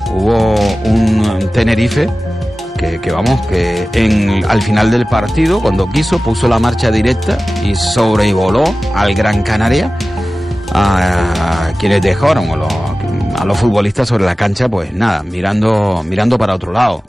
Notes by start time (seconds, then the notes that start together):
Already playing: C#2 C#3 F3 G3 F4 G#5 G6
0.06 F4, kick, closed hi-hat
0.40 F3, kick, closed hi-hat, high bongo, low conga
0.57 F5, snare, closed hi-hat
0.61 snare
0.65 snare
0.69 snare
0.73 F4, snare, high bongo
0.85 snare
0.90 F2 F4, kick
0.96 snare
1.07 F4, closed hi-hat, high bongo
1.19 high bongo
1.24 C#5, closed hi-hat
1.30 high bongo
1.41 C5, closed hi-hat
1.58 G#4, kick, high bongo
1.91 F4, snare, closed hi-hat
2.08 kick, high bongo, low conga
2.25 F3
2.42 kick
2.59 A#3 F4 F5, closed hi-hat, high bongo
2.76 F4, kick
2.92 F4
3.09 closed hi-hat, low conga
3.14 low conga
3.18 low conga
3.22 low conga
3.26 C#2 C5 G#5, kick, snare, closed hi-hat, high bongo, low conga
3.30 low conga
3.34 low conga
3.39 low conga
3.43 G#4, closed hi-hat
3.54 closed hi-hat
3.60 F2, kick
3.65 closed hi-hat
3.77 F4, closed hi-hat
3.93 D#2, kick, closed hi-hat
4.10 F3, snare, closed hi-hat, high bongo
4.16 closed hi-hat
4.22 closed hi-hat
4.27 F2 F4 A#5
4.44 G4, kick, closed hi-hat, high bongo
4.61 F4 G#5, snare, closed hi-hat
4.78 F4, kick, closed hi-hat, low conga
4.95 high bongo
4.99 high bongo
5.03 high bongo
5.07 high bongo
5.12 C4, kick, high bongo
5.16 high bongo
5.20 high bongo
5.24 A5, high bongo
5.28 A#1 F4 A4, kick, closed hi-hat
5.46 closed hi-hat, cabasa
5.48 closed hi-hat
5.51 closed hi-hat
5.54 closed hi-hat
5.57 closed hi-hat
5.60 F4, closed hi-hat, high bongo
5.79 kick, closed hi-hat, low conga
5.96 F3 A#5, snare, closed hi-hat, high bongo
6.13 kick, snare
6.30 E2 F4
6.46 A4, kick, closed hi-hat, high bongo
6.58 closed hi-hat
6.63 F4 G5, closed hi-hat
6.69 closed hi-hat
6.80 closed hi-hat, high bongo
6.97 C5, kick
7.14 A4
7.22 closed hi-hat
7.30 F5, kick, snare, high bongo
7.39 snare
7.48 F4, snare, closed hi-hat, low conga
7.56 snare
7.65 kick, high bongo
7.76 high bongo
7.81 F3
7.87 high bongo
7.98 C4 A#5, closed hi-hat
8.07 high bongo
8.15 F4, kick, closed hi-hat, cabasa
8.19 cabasa
8.24 cabasa
8.28 cabasa
8.32 A4
8.49 F4, kick, closed hi-hat, high bongo, low conga
8.65 A#1 G5, snare, closed hi-hat
8.82 C5, kick, snare
8.91 high bongo
8.99 E2 A4
9.16 closed hi-hat
9.33 E2 F4 F5, kick, closed hi-hat, high bongo
9.50 closed hi-hat
9.67 F3, kick, cabasa
9.84 high bongo
10.00 F4, kick, snare, closed hi-hat
10.17 A4, high bongo, low conga
10.34 F4
10.51 kick
10.68 D2 C3 F3 A3 D4 C5, closed hi-hat, high bongo
10.85 A4, kick, closed hi-hat, cabasa
10.90 cabasa
10.96 cabasa
11.01 high bongo, cabasa
11.07 cabasa
11.13 cabasa
11.18 F4, kick, low conga
11.35 E5, snare, closed hi-hat
11.52 F3, snare
11.69 G2 A5, kick
11.86 F4, high bongo
12.03 A4 G5, kick, closed hi-hat
12.20 F4
12.45 kick
12.53 C5
12.70 A4, snare, closed hi-hat, high bongo
12.87 kick, closed hi-hat, low conga
13.04 F4 F5
13.21 kick, high bongo
13.37 F3, closed hi-hat
13.54 kick, closed hi-hat, high bongo, cabasa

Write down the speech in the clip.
Hubo un Tenerife que, que vamos, que en, al final del partido, cuando quiso, puso la marcha directa y sobrevoló al Gran Canaria a quienes dejaron a los, a los futbolistas sobre la cancha, pues nada, mirando, mirando para otro lado.